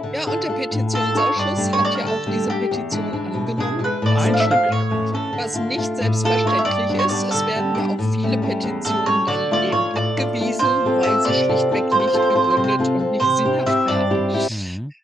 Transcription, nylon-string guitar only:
\new Staff \with { instrumentName = "Nylon-string guitar" } { \time 6/8 \key d \minor \tempo 4. = 91 d8 <d' f' a'>8 <d' f' a'>8 a,8 <d' f' a'>8 <d' f' a'>8 | g,8 <g a d'>8 <g a d'>8 d8 <g a d'>8 <g a d'>8 | e,8 <e gis d'>8 <e gis d'>8 b,8 <e gis d'>8 <e gis d'>8 | a,8 <f a d'>8 <f a d'>8 a,8 <e a cis'>8 <e a cis'>8 |
d8 <a d' f'>8 <a d' f'>8 a,8 <a d' f'>8 <a d' f'>8 | g,8 <g b d'>8 <g b d'>8 d8 <g b d'>8 <g b d'>8 | a,8 <g a cis'>8 <g a cis'>8 e,8 <g a cis'>8 <g a cis'>8 | d8 <a d' f'>8 <a d' f'>8 a,8 <a d' f'>8 <a d' f'>8 |
\key f \major f8 <c' f' a'>8 <c' f' a'>8 c8 <c' f' a'>8 <c' f' a'>8 | f8 <c' f' a'>8 <c' f' a'>8 c8 <c' f' a'>8 <c' f' a'>8 | c8 <c' e' g'>8 <c' e' g'>8 g,8 <c' e' g'>8 <c' e' g'>8 | }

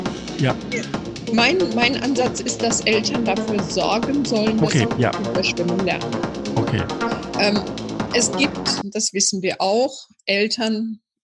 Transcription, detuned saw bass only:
\new Staff \with { instrumentName = "Detuned saw bass" } { \clef bass \time 4/4 \key bes \minor \tempo 4 = 136 r16 bes,,16 bes,,16 bes,,16 r16 des,16 des,16 des,16 r16 f,,16 f,,16 f,,16 r16 bes,,16 bes,,16 bes,,16 | r16 bes,16 bes,16 bes,16 r16 bes,,16 bes,,16 bes,,16 r16 des,16 des,16 des,16 r16 f,,16 f,,16 f,,16 | r16 bes,,16 bes,,16 bes,,16 r16 des,16 des,16 des,16 r16 f,,16 f,,16 f,,16 r16 bes,,16 bes,,16 bes,,16 | r16 bes,16 bes,16 bes,16 r16 bes,,16 bes,,16 bes,,16 r16 des,16 des,16 des,16 r16 f,,16 f,,16 f,,16 |
r16 ges,,16 ges,,16 ges,,16 r16 a,,16 a,,16 a,,16 r16 e,,16 e,,16 e,,16 r16 ges,,16 ges,,16 ges,,16 | }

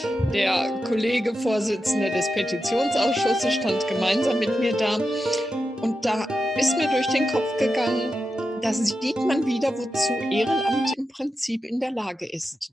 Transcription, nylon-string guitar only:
\new Staff \with { instrumentName = "Nylon-string guitar" } { \time 7/8 \key c \dorian \tempo 4 = 115 bes'8 bes8 g'8 bes8 g'8 c'8 a'8 | c'8 g'8 bes8 g'8 c'8 g'8 c'8 | a'8 a8 f'8 bes8 a'8 d'8 bes'8 | c'8 g'8 bes8 g'8 c'8 g'8 c'8 |
a'8 a8 f'8 a8 f'8 c'8 a'8 | c'8 g'8 bes8 g'8 c'8 g'8 c'8 | }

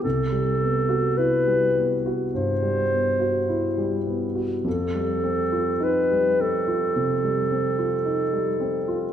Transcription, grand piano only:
\new Staff \with { instrumentName = "Grand piano" } { \time 4/4 \key c \lydian \tempo 4 = 52 c,16 g16 b16 fis'16 e'16 g16 b16 fis'16 g,16 g16 b16 fis'16 e'16 g16 b16 fis'16 | f,16 g16 c'16 f'16 ees'16 g16 c'16 f'16 c16 g16 c'16 f'16 ees'16 g16 c'16 f'16 | }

